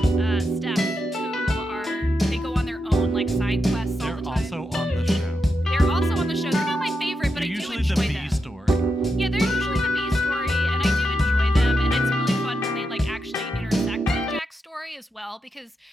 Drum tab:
HH |xxxxxxxx|xxxxxxxx|xxxxxxxx|xxxxxxxx|
TB |--x---x-|--x---x-|--x---x-|--x---x-|
SD |--o---o-|--o---o-|--o---o-|--o---o-|
BD |o---o--o|o---o--o|o---o--o|o--oo--o|

HH |xxxxxxxx|
TB |--x---x-|
SD |--o---o-|
BD |o---o--o|